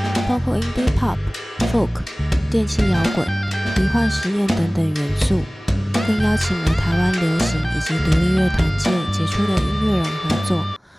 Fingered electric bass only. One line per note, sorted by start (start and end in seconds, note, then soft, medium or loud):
0.00 0.31 G2 loud
0.37 0.69 F1 medium
0.88 1.28 G1 medium
1.59 2.00 A#1 loud
2.19 2.80 D2 medium
2.79 3.01 G1 medium
3.27 3.70 G2 medium
3.77 4.17 D2 medium
4.49 4.90 G2 medium
5.09 5.41 G1 medium
5.68 6.11 G2 medium
6.18 6.49 F1 medium
6.67 7.08 G1 medium
7.40 7.80 A#1 medium
7.99 8.60 D2 loud
8.59 8.81 G1 medium
9.08 9.51 G2 medium
9.57 9.98 D2 medium
10.29 10.70 G2 medium